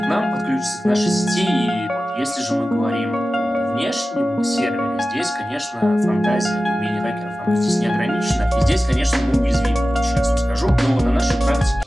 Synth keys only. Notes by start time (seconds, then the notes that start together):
Already playing: F3 G#3 F5
0.03 G#5
0.23 F5
0.85 G#3
1.06 F3
1.27 G#5
1.47 F5
1.68 F5
1.90 C#5
2.51 C#4
2.71 A#3
2.92 F5
3.13 C#5
3.34 F5
3.55 C#5
4.16 C#4
4.38 A#3
4.58 F5
4.79 C#5
4.99 G#5
5.20 F5
5.82 G#3
6.04 F3
6.24 G#5
6.45 F5
6.65 G#5
6.85 F5
7.47 G#3
7.68 F3
7.89 G#5
8.09 F5
8.30 F5
8.52 C#5
9.13 C#4
9.33 A#3
9.54 F5
9.75 C#5
9.95 F5
10.17 C#5
10.78 C#4
11.00 A#3
11.20 F5
11.41 C#5
11.61 G#5